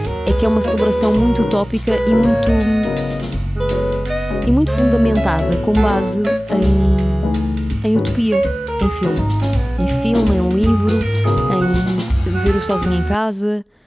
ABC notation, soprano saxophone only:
X:1
M:3/4
L:1/16
Q:"Swing" 1/4=164
K:G#phr
V:1 name="Soprano saxophone"
^A2 B4 c2 B4 | ^A4- A z3 B4 | c2 d8 z2 | z2 B6 d4 |
z2 c6 e4 | z2 A4 z2 c2 G2- | G8- G2 z2 | z12 |
z12 | z12 | z12 | z12 |]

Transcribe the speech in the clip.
É que é uma celebração muito utópica e muito e muito fundamentada com base em, em utopia, em filme em filme, em livro, em ver o sozinho em casa,